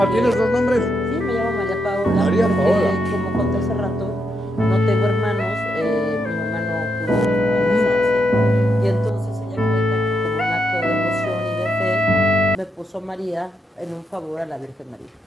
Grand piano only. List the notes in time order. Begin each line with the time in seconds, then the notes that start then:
Already playing: E1 E2
0.77 G3 B3 E4
2.05 F#1 F#2 A3 B3 D#4
3.34 E1 E2 G3 B3 E4
4.57 A1 A2
5.83 A3 C4 E4
7.08 B1 B2 G#3 D4 E4
8.32 A1 A2 G3 C4 E4
9.57 A1 A2
10.84 F#3 B3 D#4
12.07 G1 G2